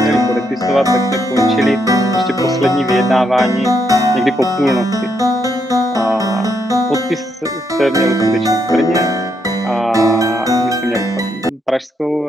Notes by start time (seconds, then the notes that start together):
Already playing: A2 A3 F#4 C5
0.13 B2
0.61 F#2
0.86 G2 B3 D5
1.12 C4
1.37 A2 B3
1.62 A3
1.87 B2 G3 G4
2.13 F#3
2.38 C3 E3
2.63 F#3
2.89 B2 G3
3.38 G2 A3
3.65 B3
3.89 D3 A3 F#4 F#5
4.42 F#3
4.67 G3
4.92 A3
5.19 B3
5.44 C4
5.70 B3
5.95 A3
6.20 G3
6.45 A3
6.70 B3
6.94 C4
7.45 D4
7.70 E4
7.95 G2 E4 G5
8.20 A2
8.45 D4 F#5
8.69 E2
8.95 F#2 D4 G5
9.45 G2 B5
9.94 A2 E4 A5
10.21 G5
10.46 B2 F#5
10.71 G5
10.95 G2 A5
11.19 B5
11.43 E2 A5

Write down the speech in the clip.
měli podepisovat, tak jsme končili ještě poslední vyjednávání někdy po půlnoci. A podpis se měl uskutečnit v Brně a my jsme měli pražskou